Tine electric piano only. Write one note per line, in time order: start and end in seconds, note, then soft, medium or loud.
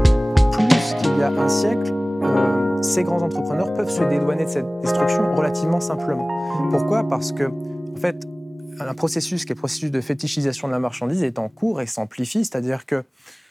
0.00 1.05 A#2 medium
0.00 1.05 A#3 medium
0.00 1.05 D4 medium
0.00 1.05 G#4 medium
0.00 1.05 C5 loud
0.36 0.55 G#5 medium
0.58 0.70 F#5 medium
0.70 0.89 F5 medium
0.91 1.34 D#5 medium
1.00 1.30 G#2 medium
1.00 1.31 G#3 medium
1.00 1.31 C#4 medium
1.00 1.32 F#4 medium
1.05 1.33 A#4 loud
1.36 2.04 G#2 medium
1.36 2.05 G#3 medium
1.36 2.05 C#4 medium
1.36 2.06 F#4 medium
1.40 2.07 A#4 medium
2.20 2.31 G#2 medium
2.20 2.32 G#3 medium
2.20 2.33 C#4 medium
2.20 2.34 F#4 medium
2.25 2.34 A#4 medium
2.32 3.44 G#2 medium
2.32 3.45 G#3 medium
2.32 3.46 C#4 medium
2.32 3.46 F#4 medium
2.37 3.35 A#4 medium
3.35 3.54 F#5 medium
3.53 3.66 D#5 medium
3.68 3.86 C5 medium
3.87 4.18 A#4 medium
3.97 4.67 F3 medium
3.97 4.67 F4 medium
3.97 4.68 G#4 medium
3.97 4.69 C5 medium
4.01 4.69 D#5 medium
4.84 4.96 F3 medium
4.84 4.96 F4 medium
4.84 4.97 G#4 medium
4.84 4.97 C5 medium
4.89 4.98 D#5 medium
4.97 6.09 F3 medium
4.97 6.09 F4 medium
4.97 6.10 G#4 medium
4.97 6.10 C5 medium
5.02 6.11 D#5 medium
5.98 6.17 F5 medium
6.19 6.31 G#5 medium
6.29 6.49 A#5 medium
6.50 10.69 D#3 medium
6.50 6.82 C6 medium
6.59 10.71 C#4 medium
6.64 10.73 F4 medium
6.69 10.76 F#4 medium
6.73 10.78 D#5 medium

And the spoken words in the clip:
plus qu'il y a un siècle, euh, ces grands entrepreneurs peuvent se dédouaner de cette destruction relativement simplement. Pourquoi? Parce que, en fait, un processus qui est le processus de fétichisation de la marchandise est en cours et s'amplifie, c'est-à-dire que,